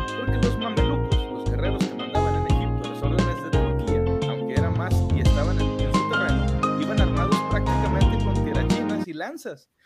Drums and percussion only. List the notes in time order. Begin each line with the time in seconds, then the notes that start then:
0.08 closed hi-hat
0.43 snare, closed hi-hat
0.77 kick, closed hi-hat
1.12 kick, closed hi-hat
1.46 closed hi-hat
1.80 snare, closed hi-hat
2.15 open hi-hat
2.50 kick, closed hi-hat
2.84 closed hi-hat
3.19 snare, closed hi-hat
3.53 kick, closed hi-hat
3.87 closed hi-hat, high tom
4.22 closed hi-hat, mid tom
4.56 closed hi-hat, mid tom
4.76 mid tom
4.91 floor tom, open hi-hat
5.10 floor tom
5.25 kick, closed hi-hat, crash
5.44 closed hi-hat
5.60 closed hi-hat
5.79 closed hi-hat
5.94 snare, closed hi-hat, tambourine
6.13 closed hi-hat
6.29 closed hi-hat
6.48 closed hi-hat
6.63 closed hi-hat
6.82 closed hi-hat
6.97 kick, closed hi-hat
7.17 closed hi-hat
7.32 snare, closed hi-hat, tambourine
7.51 closed hi-hat
7.66 open hi-hat
7.86 closed hi-hat
8.01 kick, closed hi-hat
8.20 closed hi-hat
8.35 closed hi-hat
8.55 closed hi-hat
8.70 snare, closed hi-hat, tambourine
8.89 closed hi-hat